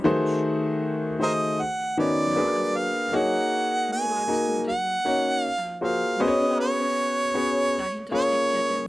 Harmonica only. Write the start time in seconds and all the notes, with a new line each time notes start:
1.23 A#4 C5 D#5
1.61 F#5
1.99 D5
2.77 F5
3.15 F#5
3.92 G#5
4.69 F#5
5.42 F5
5.84 F5
6.22 D#5
6.61 C#5
8.15 C#5